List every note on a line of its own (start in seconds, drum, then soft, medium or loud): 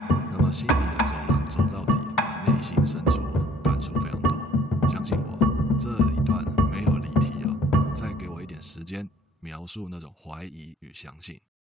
0.10 taiko low-mid medium
0.10 taiko mid medium
0.10 taiko high medium
0.10 high woodblock soft
0.39 taiko low-mid loud
0.39 taiko mid medium
0.39 taiko high medium
0.58 taiko high soft
0.69 taiko rim medium
0.69 taiko loud
0.69 taiko high medium
0.69 high woodblock medium
0.87 taiko high soft
1.00 taiko rim medium
1.00 taiko high medium
1.29 taiko medium
1.29 taiko low-mid medium
1.29 taiko mid medium
1.29 taiko high medium
1.29 high woodblock soft
1.47 taiko high soft
1.59 taiko low-mid loud
1.59 taiko mid medium
1.59 taiko high medium
1.59 high woodblock soft
1.77 taiko high soft
1.88 taiko low-mid medium
1.88 taiko mid medium
1.88 taiko high medium
1.88 high woodblock medium
2.07 taiko high soft
2.18 taiko rim medium
2.18 taiko high soft
2.36 taiko high soft
2.47 taiko low-mid medium
2.47 taiko mid medium
2.47 taiko high medium
2.47 high woodblock soft
2.66 taiko high soft
2.77 taiko low-mid medium
2.77 taiko mid medium
2.77 taiko high soft
2.95 taiko high soft
3.06 taiko loud
3.06 taiko high medium
3.06 high woodblock medium
3.25 taiko high soft
3.36 taiko low-mid medium
3.36 taiko mid medium
3.65 taiko medium
3.65 taiko low-mid medium
3.65 taiko mid medium
3.65 taiko high medium
3.65 high woodblock soft
3.84 taiko high soft
3.95 taiko low-mid medium
3.95 taiko mid medium
3.95 taiko high medium
3.95 high woodblock soft
4.13 taiko low-mid medium
4.13 taiko mid medium
4.13 taiko high soft
4.24 taiko low-mid medium
4.24 taiko mid loud
4.24 taiko high medium
4.24 high woodblock medium
4.42 taiko high soft
4.54 taiko low-mid medium
4.54 taiko mid medium
4.54 taiko high medium
4.71 taiko low-mid medium
4.71 taiko mid medium
4.71 taiko high soft
4.83 taiko low-mid medium
4.83 taiko mid medium
4.83 taiko high medium
4.83 high woodblock soft
5.00 taiko high soft
5.12 taiko low-mid loud
5.12 taiko mid medium
5.12 taiko high medium
5.29 taiko high soft
5.41 taiko medium
5.41 taiko low-mid medium
5.41 taiko mid medium
5.41 taiko high medium
5.41 high woodblock medium
5.58 taiko low-mid medium
5.58 taiko mid medium
5.58 taiko high soft
5.70 taiko low-mid medium
5.70 taiko mid medium
5.70 taiko high medium
5.99 taiko medium
5.99 taiko low-mid medium
5.99 taiko mid medium
5.99 taiko high medium
5.99 high woodblock soft
6.17 taiko low-mid medium
6.17 taiko mid medium
6.17 taiko high soft
6.29 taiko low-mid medium
6.29 taiko mid medium
6.29 taiko high medium
6.29 high woodblock soft
6.47 taiko low-mid medium
6.47 taiko mid medium
6.47 taiko high soft
6.58 taiko medium
6.58 taiko low-mid loud
6.58 taiko mid medium
6.58 taiko high medium
6.58 high woodblock medium
6.75 taiko high soft
6.87 taiko low-mid medium
6.87 taiko mid medium
6.87 taiko high medium
7.05 taiko high soft
7.16 taiko low-mid loud
7.16 taiko mid medium
7.16 taiko high medium
7.16 high woodblock soft
7.45 taiko high medium
7.62 taiko low-mid medium
7.62 taiko mid medium
7.62 taiko high soft
7.73 taiko medium
7.73 taiko low-mid loud
7.73 taiko mid loud
7.73 taiko high medium
7.73 high woodblock medium